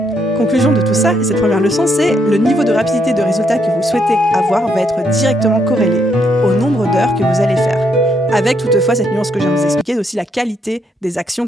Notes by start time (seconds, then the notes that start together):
Already playing: A2 A3 E5
0.13 E3 D5
0.55 A2 C5
0.96 A3
1.13 A4
1.32 A3 E4 B4
1.53 G4
1.71 D3 A4
2.08 A3
2.45 A3 F4 F5
2.64 D5
2.81 E3 E5
3.18 G#4
3.56 A4
3.93 G#4 G#5
4.31 A4
4.49 F5
4.67 G#4 E5
5.03 A2 D5
5.39 A3 E5
5.59 D5
5.76 A3 E4 C5
6.10 B2 B4
6.49 G#3
6.84 G#3 E4 G#5
7.21 C3 E5
7.57 A4
7.93 B4
8.29 A4
8.67 B4
9.04 A4
9.39 D3 D5
9.78 A3